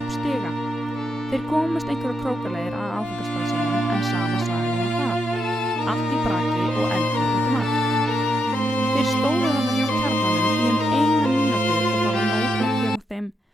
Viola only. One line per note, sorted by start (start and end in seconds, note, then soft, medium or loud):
0.00 2.71 D4 soft
2.97 4.43 D4 medium
4.42 5.80 F4 medium
5.80 7.13 D#4 medium
7.18 8.55 D4 medium
8.53 9.92 C4 medium
9.91 11.24 D#4 medium
11.25 12.62 F4 medium
12.60 12.96 C4 medium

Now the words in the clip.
upp stiga. Þeir komust einhverju krókarleir að áfangastað sínum en sama saga var þar. Allt í braki og eldur út um allt. Þeir stóðu þarna hjá kjarnanum í um eina mínatu og það var nót til að gefa þeim